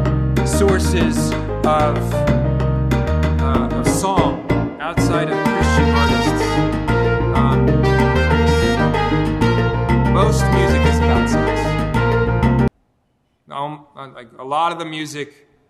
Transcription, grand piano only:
\new Staff \with { instrumentName = "Grand piano" } { \time 4/4 \key c \minor \tempo 4 = 189 <ees ees' ees''>4 <g g' bes'>8 <ees ees' ees''>4 <bes bes'>4 <ees ees' ees''>8~ | <ees ees' ees''>8 <aes aes' c''>4 <f f' bes'>4 <d d' d''>4 <ees ees' ees''>8 | <ees ees' ees''>4 <g g' bes'>8 <ees ees' ees''>4 <bes bes'>4 <ees ees' ees''>8 | <c' ees' aes'>8 r8 <c' ees' aes'>8 r8 <bes d' f'>8 r4 <bes d' f'>8 |
<ees ees' ees''>4 <g g' bes'>8 <bes bes'>4 <bes bes'>4 <ees ees' ees''>8~ | <ees ees' ees''>8 <ees ees' ees''>4 <f f' bes'>4 <f f' bes'>4 <g g' bes'>8 | <ees ees' ees''>4 <g g' bes'>8 <bes bes'>4 <bes bes'>4 <ees ees' ees''>8~ | <ees ees' ees''>8 <ees ees' ees''>4 <f f' bes'>4 <f f' bes'>4 <g g' bes'>8 |
<ees ees' ees''>4 <g g' bes'>8 <bes bes'>4 <bes bes'>4 <ees ees' ees''>8~ | <ees ees' ees''>8 <ees ees' ees''>4 <f f' bes'>4 <f f' bes'>4 <g g' bes'>8 | }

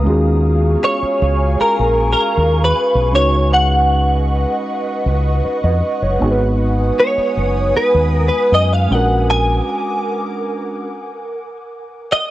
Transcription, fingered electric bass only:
\new Staff \with { instrumentName = "Fingered electric bass" } { \clef bass \time 4/4 \key dis \minor \tempo 4 = 78 dis,4 r8 cis,8 r16 ais,,8 r16 dis,8 r16 b,,16 | cis,4.~ cis,16 r8. cis,8 r16 eis,16 r16 fis,,16 | gis,,4 r8 fis,,8 r16 dis,8 r16 fis,8 ais,,8~ | ais,,8 r2. r8 | }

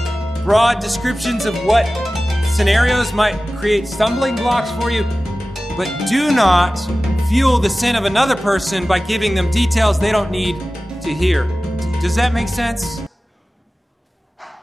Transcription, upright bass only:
\new Staff \with { instrumentName = "Upright bass" } { \clef bass \time 4/4 \key d \minor \tempo 4 = 202 d,4. g,,4. a,,4~ | a,,4. d,4. d,4~ | d,4. g,,4. a,,4~ | a,,4. d,4. d,4~ |
d,4. g,,4. a,,4~ | a,,4. d,4. d,4~ | d,4. g,,4. a,,4~ | a,,4. d,4. d,4~ |
d,4. g,,4. a,,4~ | a,,4. d,4. d,4~ | d,4. g,,4. a,,4 | }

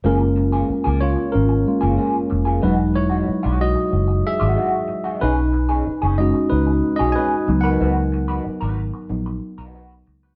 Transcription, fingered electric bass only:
\new Staff \with { instrumentName = "Fingered electric bass" } { \clef bass \time 4/4 \key fis \major \tempo 4 = 93 fis,,4 r16 cis,8 r16 gis,,8 r16 fis,,16 r8 eis,,8 | e,,4 r16 b,,8 r16 fis,,8 r16 gis,,16 r4 | b,,4 r16 fis,,8 r16 cis,8 r16 b,,16 r8 cis,8 | cis,4 r16 gis,,8 r16 ais,,8 r16 b,,8. cis,8 | }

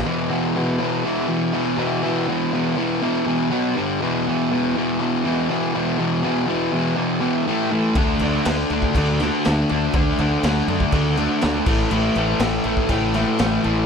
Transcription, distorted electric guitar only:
\new Staff \with { instrumentName = "Distorted electric guitar" } { \clef bass \time 4/4 \key d \lydian \tempo 4 = 121 <e, b, e>8 <e, b, e>8 <e, b, e>8 <e, b, e>8 <e, b, e>8 <e, b, e>8 <e, b, e>8 <e, b, e>8 | <e, b, e>8 <e, b, e>8 <e, b, e>8 <e, b, e>8 <e, b, e>8 <e, b, e>8 <b, fis b>8 <g, d g>8 | <e, b, e>8 <e, b, e>8 <e, b, e>8 <e, b, e>8 <e, b, e>8 <e, b, e>8 <e, b, e>8 <e, b, e>8 | <e, b, e>8 <e, b, e>8 <e, b, e>8 <e, b, e>8 <e, b, e>8 <e, b, e>8 <a, e a>8 <a, e a>8 |
<d a d'>8 <d a d'>8 <d a d'>8 <d a d'>8 <d a d'>8 <d a d'>8 <d a d'>8 <d a d'>8 | <d a d'>8 <d a d'>8 <d a d'>8 <d a d'>8 <d a d'>8 <d a d'>8 <d a d'>8 <a, e a>8 | <a, e a>8 <a, e a>8 <a, e a>8 <a, e a>8 <a, e a>8 <a, e a>8 <a, e a>8 <a, e a>8 | }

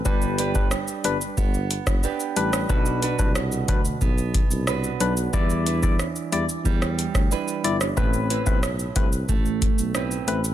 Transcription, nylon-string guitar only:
\new Staff \with { instrumentName = "Nylon-string guitar" } { \time 4/4 \key b \phrygian \tempo 4 = 91 <g b'>8 <d' g' b'>4. b4 <d' g' b'>4 | <b, b'>8 <d' fis' b'>4. b4 <d' fis' b'>4 | <e b'>8 <d' e' b'>4. g4 <d' e' b'>4 | <a, b'>8 <c' e' b'>4. a4 <c' e' b'>4 | }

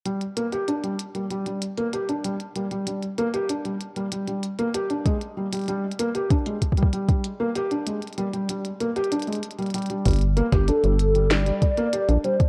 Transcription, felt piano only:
\new Staff \with { instrumentName = "Felt piano" } { \clef bass \time 4/4 \key g \minor \tempo 4 = 96 g16 r16 bes16 g'16 d'16 g16 r16 g16 g16 g16 r16 bes16 g'16 d'16 g16 r16 | g16 g16 g16 r16 bes16 g'16 d'16 g16 r16 g16 g16 g16 r16 bes16 g'16 d'16 | aes16 r16 g16 g16 g16 r16 bes16 g'16 d'16 aes16 r16 g16 g16 g16 r16 bes16 | g'16 d'16 aes16 r16 g16 g16 g16 r16 bes16 g'16 d'16 aes16 r16 g16 g16 g16 |
g16 r16 bes16 g'16 d'16 g16 r16 g16 g16 g16 r16 bes16 g'16 d'16 g16 r16 | }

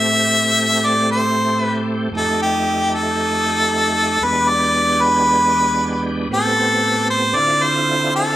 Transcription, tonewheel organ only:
\new Staff \with { instrumentName = "Tonewheel organ" } { \time 4/4 \key a \minor \tempo 4 = 115 <a, a c' g'>1 | <f, a ees' g'>1 | <e, gis b d' g'>1 | <a, b c' g'>2 <d c' e' f'>2 | }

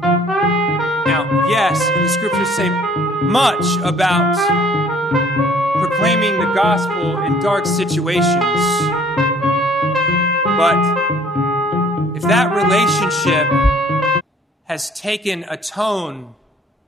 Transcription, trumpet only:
\new Staff \with { instrumentName = "Trumpet" } { \time 4/4 \key des \lydian \tempo 4 = 118 f'8 aes'4 bes'8 c''8 des''4 c''8~ | c''8 bes'4 aes'8 aes'4. r8 | f'8 aes'4 bes'8 c''8 des''4 c''8~ | c''8 bes'4 aes'8 aes'4. r8 |
f'8 aes'4 bes'8 c''8 des''4 c''8~ | c''8 aes'4 c''8 aes'4. r8 | f'8 aes'4 bes'8 c''8 des''4 c''8 | }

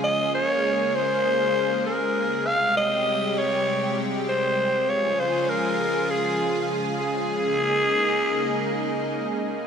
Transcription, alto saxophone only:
\new Staff \with { instrumentName = "Alto saxophone" } { \time 4/4 \key f \minor \tempo 4 = 99 ees''8 des''4 c''4. bes'4 | f''8 ees''4 des''4 r8 c''4 | des''8 c''8 bes'4 aes'4 r8 aes'8~ | aes'2. r4 | }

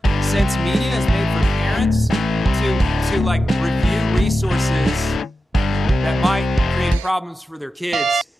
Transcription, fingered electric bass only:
\new Staff \with { instrumentName = "Fingered electric bass" } { \clef bass \time 4/4 \key d \minor \tempo 4 = 87 g,,8 c,4 a,,8 g,,8 d,,8 a,,8 c,8 | d,,8 d,,8 c,8 a,,8 d,,8 c,8 d,,8 r8 | g,,8 c,4 f,,8 r2 | }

